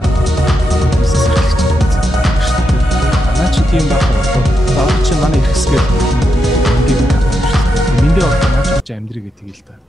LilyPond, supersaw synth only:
\new Staff \with { instrumentName = "Supersaw synth" } { \time 4/4 \key fis \major \tempo 4 = 136 <fis' dis''>8 r16 <fis' dis''>16 r16 <fis' dis''>8 r16 <ais' cis''>4.~ <ais' cis''>16 r16 | <dis'' fis''>8 r16 <dis'' fis''>16 r16 <dis'' fis''>8 r16 <dis'' fis''>4.~ <dis'' fis''>16 r16 | <cis'' eis''>8 r16 <cis'' eis''>16 r16 <cis'' eis''>8 r16 <fis' dis''>4.~ <fis' dis''>16 r16 | <ais' cis''>8 r16 <ais' cis''>16 r16 <fis' ais'>8 r16 <b gis'>4.~ <b gis'>16 r16 |
<ais' fis''>8 r16 <ais' fis''>16 r16 <ais' fis''>8 r16 <cis'' eis''>4.~ <cis'' eis''>16 r16 | }